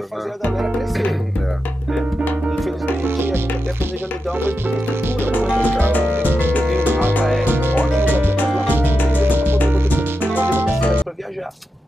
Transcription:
0.43 upright bass G1, grand piano A#3 F4 A4, high bongo
0.58 grand piano A#3 F4 A4, high bongo
0.74 grand piano A#3 F4 A4, high bongo
0.90 upright bass G2
1.05 high bongo
1.20 high bongo
1.35 upright bass C2, high bongo, low bongo
1.51 high bongo
1.65 high bongo
1.82 high bongo
1.88 grand piano D4 D#4 A#4
1.97 high bongo
2.12 upright bass D#2
2.19 grand piano D4 D#4 A#4
2.27 high bongo
2.42 grand piano D4 D#4 A#4, high bongo
2.58 upright bass D#2, high bongo, low bongo
2.73 high bongo
2.80 grand piano D4 D#4 A#4
2.87 grand piano C#4 F4 G4, high bongo, long guiro
3.03 grand piano C#4 F4 A4, high bongo
3.17 grand piano C#4 F4 G4, high bongo, short guiro
3.34 upright bass A#1, short guiro
3.50 high bongo, long guiro
3.65 high bongo
3.80 upright bass D2, high bongo, low bongo, short guiro
3.96 high bongo, short guiro
4.11 high bongo, long guiro
4.27 high bongo
4.33 grand piano C4 G4 A4
4.42 high bongo, short guiro
4.57 upright bass A1, short guiro
4.64 grand piano C4 G4 A4
4.73 high bongo, long guiro
4.87 grand piano C4 G4 A4, high bongo
5.03 upright bass G1, low bongo, short guiro
5.19 low bongo, short guiro
5.25 grand piano C4 G4 A4
5.32 grand piano A#3 F4 A4, high bongo, high conga, long guiro, maracas
5.48 tenor saxophone A#3, vibraphone G5, high bongo, high conga
5.63 grand piano A#3 F4 A4, high bongo, high conga, short guiro, maracas
5.79 upright bass D2, tenor saxophone G3, vibraphone D#5, high conga, short guiro, maracas
5.93 tenor saxophone F3, grand piano A#3 F4 A4, vibraphone D5, high bongo, high conga, long guiro, maracas
6.10 high bongo, high conga
6.24 upright bass C#2, tenor saxophone F3, grand piano A#3 F4 A4, vibraphone C5, high bongo, low bongo, high conga, short guiro, maracas
6.39 tenor saxophone D#3, vibraphone B4, high bongo, high conga, short guiro, maracas
6.54 grand piano B3 D#4 F4 A#4, high bongo, high conga, long guiro, maracas
6.71 high bongo, high conga
6.85 grand piano B3 D#4 F4 G4, high bongo, high conga, short guiro, maracas
7.01 upright bass G#1, short guiro, maracas
7.16 grand piano B3 D#4 F4 C#5, high bongo, high conga, long guiro, maracas
7.31 high bongo, high conga
7.46 upright bass C2, grand piano B3 D#4 F4 A#4, high bongo, low bongo, high conga, short guiro, maracas
7.60 tenor saxophone D#3, vibraphone C5, high bongo, short guiro, maracas
7.77 grand piano D4 D#4 A#4, high bongo, high conga, long guiro, maracas
7.90 tenor saxophone G3, vibraphone D#5, high bongo, high conga
8.06 tenor saxophone G3, grand piano D4 D#4 A#4, vibraphone D5, high bongo, high conga, short guiro, maracas
8.23 upright bass G2, high conga, short guiro, maracas
8.37 tenor saxophone A#3, grand piano D4 D#4 C5, vibraphone G5, high bongo, high conga, maracas
8.53 high bongo, high conga
8.66 upright bass C2, tenor saxophone A#3, grand piano D4 D#4 A#4, vibraphone F5, high bongo, low bongo, high conga, short guiro, maracas
8.82 tenor saxophone G3, vibraphone E5, high bongo, high conga, short guiro, maracas
8.99 grand piano D4 E4 A#4, high bongo, long guiro, maracas
9.13 tenor saxophone G3, vibraphone D5, high bongo, high conga, maracas
9.29 grand piano D4 E4 A#4, high bongo, high conga, short guiro, maracas
9.45 upright bass C2, short guiro, maracas
9.60 grand piano D4 E4 A#4, high bongo, high conga, long guiro, maracas
9.75 high bongo, high conga
9.90 upright bass F2, grand piano D4 E4 A#4, high bongo, low bongo, high conga, short guiro, maracas
10.06 high bongo, high conga, short guiro, maracas
10.20 grand piano A3 E4 G4, high bongo, high conga, long guiro, maracas
10.29 tenor saxophone A3, vibraphone F5
10.36 tenor saxophone C4, vibraphone G5, high bongo, high conga, maracas
10.51 grand piano A3 E4 G4, high bongo, high conga, short guiro, maracas
10.66 upright bass C2, tenor saxophone G3, vibraphone E5, high conga, short guiro, maracas
10.81 tenor saxophone F3, grand piano A3 E4 A4, vibraphone D5, high bongo, long guiro, maracas
10.98 high bongo, high conga, maracas

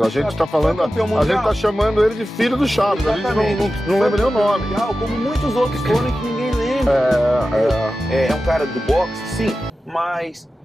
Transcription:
Already playing: distorted electric guitar E3 C#4
0.03 distorted electric guitar A3, snare, closed hi-hat
0.18 picked electric bass A1
0.33 distorted electric guitar E4, closed hi-hat
0.47 closed hi-hat
0.62 picked electric bass A1, distorted electric guitar A2, kick, closed hi-hat
0.91 picked electric bass F#2, distorted electric guitar E4, closed hi-hat
1.07 closed hi-hat
1.22 picked electric bass A1, distorted electric guitar A3, kick, snare, closed hi-hat
1.51 distorted electric guitar E3, kick, closed hi-hat
1.66 closed hi-hat
1.81 picked electric bass A1, distorted electric guitar C#4, kick, closed hi-hat
2.11 distorted electric guitar E3, closed hi-hat
2.26 closed hi-hat
2.40 distorted electric guitar A3, snare, closed hi-hat
2.55 picked electric bass D2
2.69 distorted electric guitar E4, closed hi-hat
2.96 picked electric bass G1, distorted electric guitar G2 D3 G3, tonewheel organ D4 G4 B4, lead electric guitar A5, kick, crash
3.00 overdriven electric guitar G3, tonewheel organ D5
3.29 picked electric bass D2, closed hi-hat
3.58 picked electric bass B1, overdriven electric guitar B4, lead electric guitar G5, snare, closed hi-hat
3.74 kick
3.88 overdriven electric guitar D4, closed hi-hat
4.15 distorted electric guitar G2 D3 G3, overdriven electric guitar G3, lead electric guitar E5, kick, closed hi-hat
4.47 overdriven electric guitar B3, lead electric guitar D5, closed hi-hat
4.60 picked electric bass G1
4.75 overdriven electric guitar D4, snare, closed hi-hat
4.91 picked electric bass G1
5.05 overdriven electric guitar B3, lead electric guitar D5, closed hi-hat
5.34 picked electric bass D2, distorted electric guitar D3 A3 D4, overdriven electric guitar D3, tonewheel organ D4 F#4 A4 D5, kick, closed hi-hat
5.64 picked electric bass C2, closed hi-hat
5.93 picked electric bass D2, overdriven electric guitar A4, snare, closed hi-hat
6.09 kick
6.20 overdriven electric guitar D4, lead electric guitar C5, closed hi-hat
6.52 distorted electric guitar D3 A3 D4, overdriven electric guitar D3, kick, closed hi-hat
6.82 overdriven electric guitar F#4, kick, closed hi-hat
7.11 picked electric bass D2, overdriven electric guitar D4, snare, closed hi-hat
7.40 picked electric bass A#1, overdriven electric guitar F#4, closed hi-hat
7.69 picked electric bass A1, distorted electric guitar A2 E3 A3, overdriven electric guitar A2, tonewheel organ C#4 E4 A4 C#5, lead electric guitar A5, kick, closed hi-hat
8.00 picked electric bass E2, closed hi-hat
8.29 picked electric bass C#2, overdriven electric guitar A4, lead electric guitar G5, snare, closed hi-hat
8.45 kick
8.58 overdriven electric guitar C#4, closed hi-hat
8.87 distorted electric guitar A2 E3 A3, overdriven electric guitar A3, lead electric guitar A5, kick, closed hi-hat
9.19 overdriven electric guitar E4, closed hi-hat
9.32 picked electric bass A1
9.48 overdriven electric guitar C#4, lead electric guitar E5, snare, closed hi-hat
9.62 picked electric bass A1, snare

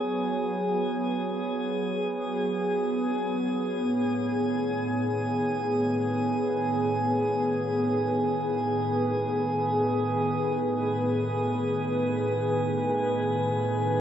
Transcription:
Already playing: analog synth pad F#3 B3 G#4 C#5, synth texture G#4 G#5
3.76 analog synth pad A2
4.24 analog synth pad D#3
5.30 analog synth pad B4

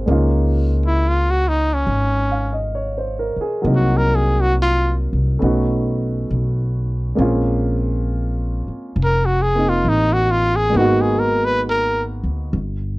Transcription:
Already playing: grand piano G#3 A#3 C4 D#4 F#4 G#4 A#4 C5
0.06 upright bass C#2, grand piano G#3 A#3 C#4 D#4
0.11 grand piano F4
0.86 trumpet E4
1.08 trumpet F4
1.31 trumpet F#4
1.49 trumpet D#4
1.74 trumpet C#4
1.87 upright bass G#1
2.31 grand piano F5
2.53 grand piano D#5
2.75 grand piano C#5
2.98 grand piano C5
3.19 grand piano A#4
3.36 muted upright bass stroke
3.41 grand piano G#4
3.62 upright bass C2, grand piano F#3 A#3 C4 D#4
3.67 grand piano A#4
3.75 trumpet F#4
3.97 trumpet A#4
4.16 trumpet G#4
4.41 trumpet F#4
4.62 trumpet F4
5.13 upright bass C2
5.39 upright bass B1, grand piano A3 B3 C#4 D#4
5.44 grand piano F#4
6.30 upright bass B1
7.15 upright bass A#1, grand piano G#3 A#3 C4 C#4
7.20 grand piano F4
8.68 muted upright bass stroke
8.96 upright bass F1
9.04 trumpet A#4
9.25 trumpet F#4
9.42 trumpet G#4
9.55 grand piano A#3 C4 D#4
9.69 trumpet F4
9.85 upright bass A1
9.89 trumpet D#4
10.13 trumpet F#4
10.31 trumpet F4
10.56 trumpet G#4
10.70 grand piano G#3 A#3
10.74 upright bass G#1, grand piano B3 D#4, trumpet F#4
10.81 grand piano F#4
11.01 trumpet G#4
11.20 trumpet A#4
11.45 trumpet B4
11.69 trumpet A#4
12.23 upright bass D2
12.53 upright bass G1

